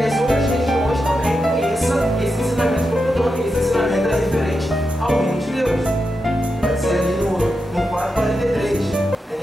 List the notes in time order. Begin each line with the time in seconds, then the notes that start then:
Already playing: D2 D3 A#3 F4 A4
0.12 G5
0.28 G1 C#4 G4 A4 E5, shaker
0.47 D#2 D#3 F5, shaker
0.66 C#4 G4 A4 G5, shaker
0.85 C#2 A5
1.05 A#5, shaker
1.23 E2 E3 D4 G#4 B4 G#5, shaker
1.43 E5, shaker
1.62 F5, shaker
1.81 E2 C4 G4 B4, shaker
2.00 A1 A3 E5, shaker
2.20 shaker
2.38 C4 G4 B4
2.58 E2 C4 G4 B4 D5, shaker
2.77 E2 E3, shaker
2.96 C5, shaker
3.15 E2 C4 G4 B4
3.35 shaker
3.53 E1 E3 G3 D4 F#4 B4, shaker
3.73 G3 D4 F#4, shaker
3.93 D5
4.12 B1 A#4, shaker
4.31 D#2 D#3 C#4 F4 G4, shaker
4.51 shaker
4.70 D#2 D#5
4.89 shaker
5.08 D2 D3 C4 F4 A4 D5, shaker
5.27 shaker
5.47 C4 F4 A4
5.66 A1 C4 F4 A4, shaker
5.85 A1 A2 E5, shaker
6.05 shaker
6.24 A1 C4 F4 A4 F5
6.43 shaker
6.63 C#2 C#3 B3 F4 A#4 D#5, shaker
6.82 B3 F4 A#4 C#5, shaker
6.89 D#5
6.97 C#5
7.02 shaker
7.20 G#1, shaker
7.39 G#1 G#2 B3 F4 A#4, shaker
7.59 shaker
7.77 G#1 F5
7.98 shaker
8.16 C2 C3 E3 B3 D4 E5, shaker
8.36 shaker
8.55 E3 B3 D4
8.74 G2, shaker
8.93 G2 D5, shaker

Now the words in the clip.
as outras regiões também conheçam esse ensinamento que eu estou dando, e esse ensinamento é referente ao reino de Deus. Ele vai dizer ali no, no 443, é